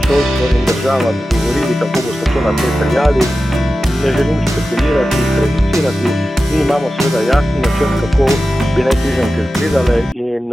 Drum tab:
CC |x---------------|----------------|----------------|----------------|
HH |----o---o---o---|o---o---o---o---|o---o---o---o---|o---o---o---o---|
SD |----o-------o---|----o-------o---|----o-------o---|----o-------o---|
BD |o--o----o-----o-|---o----o-----o-|---o----o-----o-|o--o----o-----o-|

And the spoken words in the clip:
šolstvo in država dogovorili, kako boste to naprej peljali. Ne želim špekulirati in preducirati. Mi imamo seveda jasen načrt, kako bi naj križanke izgledale in